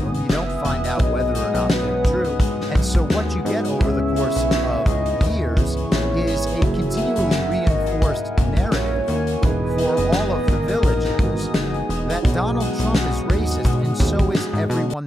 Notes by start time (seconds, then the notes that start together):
Already playing: G#1 D#3 E3 B3 D#4 G#4 B4 G#5 D#6
0.14 closed hi-hat
0.29 F#1 E5, snare, closed hi-hat
0.50 closed hi-hat
0.64 E1 B3, closed hi-hat
0.84 closed hi-hat
0.97 B1 B2 F#3 B3 D#4 F#5 G#5, kick, closed hi-hat
1.02 G#4 D#5
1.20 closed hi-hat
1.34 G#3, closed hi-hat
1.54 B1, closed hi-hat
1.70 F#3 B4, snare, closed hi-hat
2.04 C#2 D#4, kick, closed hi-hat
2.25 closed hi-hat
2.40 G#3, kick, closed hi-hat
2.61 snare
2.75 B1 F#3, kick, closed hi-hat
2.95 kick, closed hi-hat
3.10 D#2 G#3, snare, closed hi-hat
3.45 G#2 F#3 B3 D#4 G#4, closed hi-hat
3.65 closed hi-hat
3.79 C#2 C#3 B3 C#4 E4 C#6, kick, closed hi-hat
3.83 G#4 E5
4.16 E4, closed hi-hat
4.35 B1, closed hi-hat
4.51 B3, snare, closed hi-hat
4.86 C#2 G#4 D#5, kick, closed hi-hat
5.06 closed hi-hat
5.21 D#2 E4, kick, closed hi-hat
5.56 C#2 E3 B3 C#4 G#4, kick, closed hi-hat
5.77 closed hi-hat
5.92 A#1 E4 C#5, snare, closed hi-hat
6.27 G#1 B3, closed hi-hat
6.47 closed hi-hat
6.59 F#1 F#3 A#3 E4 A#4 E5 F#5, kick, closed hi-hat
6.64 G#4
6.82 closed hi-hat
6.96 E4, closed hi-hat
7.16 F#1, closed hi-hat
7.31 A#3, snare, closed hi-hat
7.51 closed hi-hat
7.67 G#1 F#4 D#5, kick, closed hi-hat
7.86 G#4, closed hi-hat
8.02 E4, kick, closed hi-hat
8.37 F#1 A#3, kick, closed hi-hat
8.56 kick, closed hi-hat
8.72 A#1 E4 C#5, snare, closed hi-hat
9.08 D#2 A#3, closed hi-hat
9.27 closed hi-hat
9.41 E1 E3 B3 D#4 B4 D#5 D#6, kick, closed hi-hat
9.46 G#4
9.78 D#4, closed hi-hat
9.97 F#1, closed hi-hat
10.13 B3, snare, closed hi-hat
10.47 G#1 G#4 A#4, kick, closed hi-hat
10.68 closed hi-hat
10.83 A#1 D#4, kick, closed hi-hat
11.03 snare, closed hi-hat
11.19 G#1 E3 B3 D#4 F#4, kick, closed hi-hat
11.39 closed hi-hat
11.54 F#1 D#4 G#4, snare, closed hi-hat
11.74 closed hi-hat
11.89 E1 B3, closed hi-hat
12.10 closed hi-hat
12.22 B1 B2 F#3 B3 D#4 F#4 F#5 D#6, kick, closed hi-hat
12.28 F#4
12.34 G#4
12.60 G#3, closed hi-hat
12.79 B1, closed hi-hat
12.94 F#3, snare, closed hi-hat
13.30 D#2 D#4, kick, closed hi-hat
13.50 closed hi-hat
13.65 B2 G#3, kick, closed hi-hat
13.85 closed hi-hat
13.99 D#2 F#3 B3 D#4 G#4, kick, closed hi-hat
14.19 kick, closed hi-hat
14.34 G#2 G#3, snare, closed hi-hat
14.53 G#2, closed hi-hat
14.70 B2 F#3, closed hi-hat
14.90 closed hi-hat